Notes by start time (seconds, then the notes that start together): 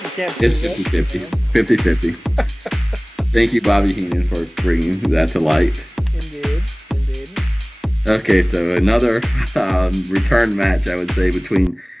0.05 snare
0.28 snare
0.40 kick, closed hi-hat, crash, ride, tambourine
0.51 closed hi-hat, tambourine
0.63 open hi-hat, tambourine
0.75 closed hi-hat, tambourine
0.86 kick, clap, closed hi-hat, ride, tambourine
0.98 closed hi-hat, tambourine
1.09 open hi-hat, tambourine
1.21 closed hi-hat, tambourine
1.33 kick, closed hi-hat, ride, tambourine
1.44 closed hi-hat, tambourine
1.56 open hi-hat, tambourine
1.68 closed hi-hat, tambourine
1.79 kick, clap, closed hi-hat, ride, tambourine
1.91 closed hi-hat, tambourine
2.02 open hi-hat, tambourine
2.14 closed hi-hat, tambourine
2.26 kick, closed hi-hat, ride, tambourine
2.37 closed hi-hat, tambourine
2.49 open hi-hat, tambourine
2.61 closed hi-hat, tambourine
2.72 kick, clap, closed hi-hat, ride, tambourine
2.84 closed hi-hat, tambourine
2.95 open hi-hat, tambourine
3.07 closed hi-hat, tambourine
3.19 kick, closed hi-hat, ride, tambourine
3.30 closed hi-hat, tambourine
3.42 open hi-hat, tambourine
3.54 closed hi-hat, tambourine
3.65 kick, clap, closed hi-hat, ride, tambourine
3.77 closed hi-hat, tambourine
3.89 open hi-hat, tambourine
4.00 closed hi-hat, tambourine
4.12 kick, closed hi-hat, ride, tambourine
4.23 closed hi-hat, tambourine
4.35 open hi-hat, tambourine
4.47 closed hi-hat, tambourine
4.58 kick, clap, closed hi-hat, ride, tambourine
4.70 closed hi-hat, tambourine
4.82 open hi-hat, tambourine
4.93 closed hi-hat, tambourine
5.05 kick, closed hi-hat, ride, tambourine
5.16 closed hi-hat, tambourine
5.28 open hi-hat, tambourine
5.40 closed hi-hat, tambourine
5.51 kick, clap, closed hi-hat, ride, tambourine
5.63 closed hi-hat, tambourine
5.75 open hi-hat, tambourine
5.86 closed hi-hat, tambourine
5.98 kick, closed hi-hat, ride, tambourine
6.09 closed hi-hat, tambourine
6.21 open hi-hat, tambourine
6.33 closed hi-hat, tambourine
6.44 kick, clap, closed hi-hat, ride, tambourine
6.56 closed hi-hat, tambourine
6.68 open hi-hat, tambourine
6.79 closed hi-hat, tambourine
6.91 kick, closed hi-hat, ride, tambourine
7.02 closed hi-hat, tambourine
7.14 open hi-hat, tambourine
7.26 closed hi-hat, tambourine
7.37 kick, clap, closed hi-hat, ride, tambourine
7.49 closed hi-hat, tambourine
7.61 open hi-hat, tambourine
7.72 closed hi-hat, tambourine
7.84 kick, closed hi-hat, ride, tambourine
7.96 closed hi-hat, tambourine
8.07 open hi-hat, tambourine
8.19 closed hi-hat, tambourine
8.30 kick, clap, closed hi-hat, ride, tambourine
8.42 closed hi-hat, tambourine
8.54 open hi-hat, tambourine
8.65 closed hi-hat, tambourine
8.77 kick, closed hi-hat, ride, tambourine
8.89 closed hi-hat, tambourine
9.00 open hi-hat, tambourine
9.12 closed hi-hat, tambourine
9.23 kick, clap, closed hi-hat, ride, tambourine
9.35 closed hi-hat, tambourine
9.47 open hi-hat, tambourine
9.58 closed hi-hat, tambourine
9.70 kick, closed hi-hat, ride, tambourine
9.82 closed hi-hat, tambourine
9.93 open hi-hat, tambourine
10.05 closed hi-hat, tambourine
10.16 kick, clap, closed hi-hat, ride, tambourine
10.28 closed hi-hat, tambourine
10.40 open hi-hat, tambourine
10.51 closed hi-hat, tambourine
10.63 kick, closed hi-hat, ride, tambourine
10.75 closed hi-hat, tambourine
10.86 open hi-hat, tambourine
10.98 closed hi-hat, tambourine
11.09 kick, clap, closed hi-hat, ride, tambourine
11.21 closed hi-hat, tambourine
11.33 open hi-hat, tambourine
11.44 closed hi-hat, tambourine
11.56 kick, closed hi-hat, ride, tambourine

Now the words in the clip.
You can't prove It's 50 it. 50. so, 50 50. Thank you, Bobby Heenan, for bringing that to light. Indeed, indeed. Okay, so another um, return match, I would say, between